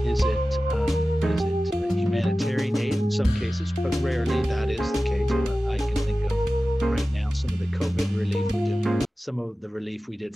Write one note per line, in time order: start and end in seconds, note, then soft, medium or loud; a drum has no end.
0.00 0.36 C2 medium
0.00 0.22 G#4 medium
0.19 0.73 C5 loud
0.19 kick medium
0.19 ride medium
0.36 0.86 C#2 medium
0.70 1.24 A#4 loud
0.70 ride soft
0.88 1.37 D#2 loud
0.88 kick soft
0.88 snare medium
0.88 hi-hat pedal medium
0.88 ride medium
1.21 1.38 F3 medium
1.21 1.38 A3 medium
1.21 1.38 D#4 medium
1.21 1.38 G#4 medium
1.21 ride soft
1.38 1.70 F2 medium
1.38 1.71 G4 loud
1.38 kick soft
1.38 ride medium
1.72 1.82 F2 soft
1.72 2.20 F4 medium
1.72 ride soft
1.90 2.39 G2 medium
1.90 hi-hat pedal medium
1.90 mid tom soft
2.06 mid tom soft
2.24 2.40 G4 medium
2.24 mid tom medium
2.40 2.90 A2 medium
2.40 3.22 G#4 medium
2.40 snare medium
2.57 snare medium
2.74 snare medium
2.91 3.40 G#2 loud
2.91 snare medium
2.91 hi-hat pedal medium
3.25 kick medium
3.25 crash medium
3.42 3.91 F2 medium
3.42 kick soft
3.76 4.24 F4 medium
3.76 ride soft
3.92 4.42 D#2 medium
3.92 kick soft
3.92 snare medium
3.92 hi-hat pedal medium
3.92 ride medium
4.10 snare soft
4.26 4.43 A#3 medium
4.26 4.43 C#4 soft
4.26 4.74 G4 medium
4.26 4.44 G#4 soft
4.26 4.44 C5 medium
4.26 snare soft
4.26 ride soft
4.44 4.75 C#2 medium
4.44 kick soft
4.44 ride medium
4.77 4.87 C#2 soft
4.77 4.94 A#3 medium
4.77 4.94 C#4 soft
4.77 5.42 G#4 medium
4.77 4.94 G#4 medium
4.77 4.94 C5 medium
4.77 ride soft
4.94 5.44 C2 medium
4.94 kick soft
4.94 snare medium
4.94 hi-hat pedal medium
4.94 ride medium
5.28 5.44 A#3 medium
5.28 5.44 C#4 medium
5.28 5.77 G4 medium
5.28 5.45 G#4 medium
5.28 5.45 C5 medium
5.28 ride soft
5.45 5.95 A#1 medium
5.45 kick soft
5.45 ride medium
5.79 6.27 G#4 medium
5.79 snare soft
5.79 ride soft
5.96 6.45 G#1 medium
5.96 kick soft
5.96 snare medium
5.96 hi-hat pedal medium
5.96 ride medium
6.30 6.95 A#4 medium
6.30 ride medium
6.47 6.96 C2 medium
6.47 kick soft
6.47 ride medium
6.80 6.97 A#3 medium
6.80 6.97 C#4 medium
6.80 6.97 G#4 medium
6.80 6.97 C5 medium
6.80 ride soft
6.97 7.47 C#2 medium
6.97 kick soft
6.97 snare medium
6.97 hi-hat pedal medium
6.97 ride medium
7.31 ride soft
7.48 7.98 F2 medium
7.48 kick soft
7.48 ride medium
7.81 snare medium
7.81 ride soft
7.99 8.49 G2 medium
7.99 kick soft
7.99 snare medium
7.99 hi-hat pedal medium
7.99 ride medium
8.32 8.51 A#4 loud
8.32 ride soft
8.49 9.00 G#2 medium
8.49 kick soft
8.49 ride medium
8.54 9.05 F4 medium
8.83 9.01 A#3 medium
8.83 9.01 C#4 medium
8.83 9.01 G#4 medium
8.83 9.01 C5 medium
8.83 ride soft
9.00 9.05 C3 loud
9.00 kick soft
9.00 snare medium
9.00 hi-hat pedal medium
9.00 ride medium